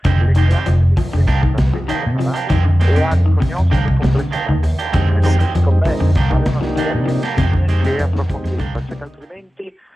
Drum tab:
HH |x-xxx-o-x-x-x-ox|x-xxx-oxx-xxx-ox|x-xxx-o-x-x-x-ox|x-xxx-xxx-xxx-xx|
SD |--------o-o-----|--o-------o-----|--------o-oo---o|---o-o-o-oo--o--|
BD |o-----o-ooo-----|o-----o-ooo-----|o-----o-ooo-----|oo----o-oo------|